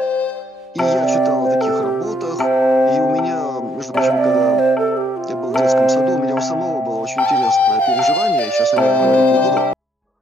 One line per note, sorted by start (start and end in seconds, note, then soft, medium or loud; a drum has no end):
0.00 0.35 C5 medium
0.00 0.39 C5 medium
0.78 2.37 C3 medium
0.78 0.99 C5 medium
0.78 high woodblock medium
1.02 1.39 D5 loud
1.44 1.63 C5 medium
1.61 1.85 A4 loud
1.61 high woodblock soft
1.83 2.05 G4 medium
2.03 2.42 F4 medium
2.39 3.93 C3 medium
2.39 3.16 C5 medium
2.39 high woodblock medium
3.19 high woodblock soft
3.94 5.53 C3 medium
3.94 4.01 D5 medium
3.94 high woodblock medium
3.99 4.12 C5 loud
4.11 4.19 F5 medium
4.18 4.60 D5 loud
4.59 4.78 C5 loud
4.77 4.99 A4 loud
4.77 high woodblock soft
4.97 5.18 G4 medium
5.17 5.59 F4 medium
5.54 7.98 C3 medium
5.54 6.38 C5 loud
5.54 high woodblock medium
6.37 high woodblock soft
6.37 low woodblock soft
7.17 7.81 G5 loud
7.17 7.27 G5 medium
7.17 high woodblock medium
7.26 7.35 A5 medium
7.33 7.44 G5 medium
7.43 7.53 A5 medium
7.51 7.79 G5 medium
7.79 8.39 F5 loud
7.79 8.40 F5 loud
7.99 high woodblock medium
8.39 8.79 D5 medium
8.39 8.82 D5 medium
8.76 9.73 C3 medium
8.76 9.73 C5 medium
8.76 high woodblock medium
8.81 9.73 C5 medium
8.99 9.73 G3 medium
9.18 9.73 C4 medium
9.37 9.73 D4 medium
9.57 9.73 G4 soft
9.57 high woodblock soft